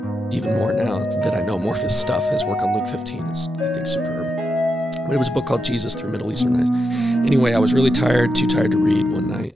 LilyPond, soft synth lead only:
\new Staff \with { instrumentName = "Soft synth lead" } { \time 4/4 \key b \major \tempo 4 = 76 r8 cis''8 dis''4 dis''4 fis''8. r16 | r8 cis''8 dis''8 e''4. r4 | b8. ais8. b8 dis'4 dis'8. r16 | }